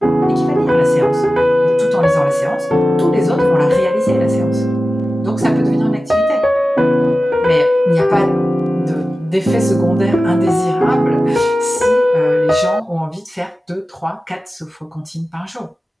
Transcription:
0, 0, Header, 1, 2, 480
1, 0, Start_track
1, 0, Tempo, 674157
1, 18, Time_signature, 4, 2, 24, 8
1, 9114, End_track
2, 0, Start_track
2, 0, Title_t, "Grand piano"
2, 0, Program_c, 0, 0
2, 8, Note_on_c, 0, 68, 85
2, 13, Note_on_c, 0, 49, 54
2, 17, Note_on_c, 0, 52, 48
2, 21, Note_on_c, 0, 59, 54
2, 157, Note_on_c, 0, 66, 69
2, 169, Note_off_c, 0, 68, 0
2, 386, Note_off_c, 0, 66, 0
2, 397, Note_on_c, 0, 68, 72
2, 433, Note_off_c, 0, 68, 0
2, 490, Note_on_c, 0, 71, 92
2, 727, Note_on_c, 0, 68, 87
2, 741, Note_off_c, 0, 71, 0
2, 869, Note_off_c, 0, 68, 0
2, 880, Note_on_c, 0, 68, 88
2, 970, Note_on_c, 0, 71, 97
2, 976, Note_off_c, 0, 68, 0
2, 1425, Note_off_c, 0, 71, 0
2, 1446, Note_on_c, 0, 73, 97
2, 1907, Note_off_c, 0, 49, 0
2, 1909, Note_off_c, 0, 52, 0
2, 1911, Note_off_c, 0, 59, 0
2, 1928, Note_on_c, 0, 69, 89
2, 1934, Note_on_c, 0, 50, 54
2, 1938, Note_on_c, 0, 53, 42
2, 1942, Note_on_c, 0, 60, 54
2, 1947, Note_off_c, 0, 73, 0
2, 2385, Note_off_c, 0, 69, 0
2, 2410, Note_on_c, 0, 71, 82
2, 2627, Note_off_c, 0, 50, 0
2, 2629, Note_off_c, 0, 53, 0
2, 2631, Note_off_c, 0, 60, 0
2, 2648, Note_on_c, 0, 72, 86
2, 2661, Note_off_c, 0, 71, 0
2, 2895, Note_on_c, 0, 45, 53
2, 2901, Note_on_c, 0, 55, 47
2, 2903, Note_on_c, 0, 60, 65
2, 3344, Note_off_c, 0, 72, 0
2, 3828, Note_off_c, 0, 45, 0
2, 3831, Note_off_c, 0, 55, 0
2, 3832, Note_off_c, 0, 60, 0
2, 3851, Note_on_c, 0, 49, 52
2, 3855, Note_on_c, 0, 52, 45
2, 3862, Note_on_c, 0, 59, 53
2, 4197, Note_off_c, 0, 49, 0
2, 4200, Note_off_c, 0, 52, 0
2, 4203, Note_off_c, 0, 59, 0
2, 4344, Note_on_c, 0, 75, 101
2, 4581, Note_on_c, 0, 73, 82
2, 4588, Note_off_c, 0, 75, 0
2, 4816, Note_on_c, 0, 49, 44
2, 4819, Note_on_c, 0, 52, 45
2, 4821, Note_on_c, 0, 59, 54
2, 4824, Note_on_c, 0, 71, 92
2, 4827, Note_off_c, 0, 73, 0
2, 5033, Note_off_c, 0, 49, 0
2, 5035, Note_off_c, 0, 52, 0
2, 5035, Note_off_c, 0, 59, 0
2, 5212, Note_on_c, 0, 70, 80
2, 5224, Note_off_c, 0, 71, 0
2, 5298, Note_on_c, 0, 71, 89
2, 5302, Note_off_c, 0, 70, 0
2, 5690, Note_on_c, 0, 67, 82
2, 5701, Note_off_c, 0, 71, 0
2, 5775, Note_on_c, 0, 50, 51
2, 5779, Note_on_c, 0, 53, 43
2, 5785, Note_on_c, 0, 60, 52
2, 6381, Note_off_c, 0, 67, 0
2, 6468, Note_off_c, 0, 50, 0
2, 6470, Note_off_c, 0, 53, 0
2, 6473, Note_off_c, 0, 60, 0
2, 6735, Note_on_c, 0, 45, 56
2, 6737, Note_on_c, 0, 55, 55
2, 6743, Note_on_c, 0, 60, 62
2, 7216, Note_on_c, 0, 64, 83
2, 7428, Note_off_c, 0, 45, 0
2, 7429, Note_off_c, 0, 55, 0
2, 7432, Note_off_c, 0, 60, 0
2, 7455, Note_on_c, 0, 66, 78
2, 7464, Note_off_c, 0, 64, 0
2, 7692, Note_on_c, 0, 49, 54
2, 7696, Note_on_c, 0, 52, 47
2, 7696, Note_on_c, 0, 68, 85
2, 7700, Note_on_c, 0, 59, 61
2, 7704, Note_off_c, 0, 66, 0
2, 8038, Note_off_c, 0, 49, 0
2, 8040, Note_off_c, 0, 52, 0
2, 8042, Note_off_c, 0, 59, 0
2, 8061, Note_off_c, 0, 68, 0
2, 8085, Note_on_c, 0, 70, 93
2, 8365, Note_off_c, 0, 70, 0
2, 8376, Note_on_c, 0, 70, 65
2, 8411, Note_on_c, 0, 71, 94
2, 8415, Note_off_c, 0, 70, 0
2, 8893, Note_on_c, 0, 75, 93
2, 8909, Note_off_c, 0, 71, 0
2, 9114, Note_off_c, 0, 75, 0
2, 9114, End_track
0, 0, End_of_file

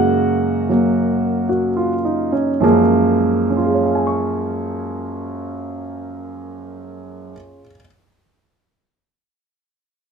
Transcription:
0, 0, Header, 1, 2, 480
1, 0, Start_track
1, 0, Key_signature, 6, "major"
1, 0, Tempo, 736196
1, 628, Tempo, 801068
1, 1108, Tempo, 878477
1, 1582, Time_signature, 4, 2, 24, 8
1, 5670, End_track
2, 0, Start_track
2, 0, Title_t, "Grand piano"
2, 0, Program_c, 0, 0
2, 0, Note_on_c, 0, 42, 52
2, 0, Note_on_c, 0, 49, 49
2, 0, Note_on_c, 0, 56, 48
2, 0, Note_on_c, 0, 58, 59
2, 0, Note_on_c, 0, 66, 65
2, 0, Note_on_c, 0, 78, 82
2, 452, Note_on_c, 0, 54, 39
2, 457, Note_off_c, 0, 58, 0
2, 467, Note_on_c, 0, 58, 48
2, 936, Note_off_c, 0, 66, 0
2, 945, Note_on_c, 0, 66, 41
2, 1066, Note_off_c, 0, 78, 0
2, 1109, Note_on_c, 0, 65, 42
2, 1195, Note_off_c, 0, 66, 0
2, 1263, Note_on_c, 0, 63, 45
2, 1405, Note_off_c, 0, 65, 0
2, 1413, Note_on_c, 0, 61, 46
2, 1511, Note_off_c, 0, 63, 0
2, 1559, Note_off_c, 0, 42, 0
2, 1567, Note_on_c, 0, 42, 56
2, 1569, Note_off_c, 0, 56, 0
2, 1570, Note_on_c, 0, 53, 54
2, 1577, Note_off_c, 0, 58, 0
2, 1577, Note_on_c, 0, 56, 54
2, 1578, Note_off_c, 0, 49, 0
2, 1578, Note_off_c, 0, 54, 0
2, 1585, Note_on_c, 0, 58, 63
2, 1671, Note_off_c, 0, 61, 0
2, 2057, Note_on_c, 0, 61, 37
2, 2095, Note_on_c, 0, 65, 37
2, 2143, Note_on_c, 0, 68, 36
2, 2187, Note_on_c, 0, 73, 34
2, 2247, Note_on_c, 0, 77, 33
2, 2303, Note_on_c, 0, 80, 31
2, 2367, Note_on_c, 0, 85, 31
2, 4142, Note_off_c, 0, 42, 0
2, 4146, Note_off_c, 0, 53, 0
2, 4153, Note_off_c, 0, 56, 0
2, 4161, Note_off_c, 0, 58, 0
2, 4289, Note_off_c, 0, 61, 0
2, 4308, Note_off_c, 0, 65, 0
2, 4332, Note_off_c, 0, 68, 0
2, 4355, Note_off_c, 0, 73, 0
2, 4384, Note_off_c, 0, 77, 0
2, 4412, Note_off_c, 0, 80, 0
2, 4444, Note_off_c, 0, 85, 0
2, 5670, End_track
0, 0, End_of_file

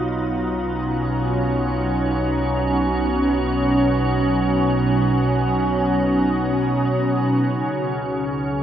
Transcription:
0, 0, Header, 1, 3, 480
1, 0, Start_track
1, 0, Tempo, 500000
1, 8284, End_track
2, 0, Start_track
2, 0, Title_t, "Ambient pad"
2, 0, Program_c, 0, 92
2, 0, Note_on_c, 0, 47, 70
2, 0, Note_on_c, 0, 54, 67
2, 0, Note_on_c, 0, 63, 75
2, 0, Note_on_c, 0, 65, 70
2, 441, Note_on_c, 0, 61, 81
2, 1823, Note_off_c, 0, 65, 0
2, 7090, Note_off_c, 0, 47, 0
2, 7091, Note_off_c, 0, 54, 0
2, 7097, Note_on_c, 0, 49, 83
2, 7109, Note_off_c, 0, 63, 0
2, 8284, Note_off_c, 0, 49, 0
2, 8284, Note_off_c, 0, 61, 0
2, 8284, End_track
3, 0, Start_track
3, 0, Title_t, "Analog synth bass"
3, 0, Program_c, 1, 38
3, 0, Note_on_c, 1, 35, 73
3, 7035, Note_off_c, 1, 35, 0
3, 7089, Note_on_c, 1, 37, 80
3, 8284, Note_off_c, 1, 37, 0
3, 8284, End_track
0, 0, End_of_file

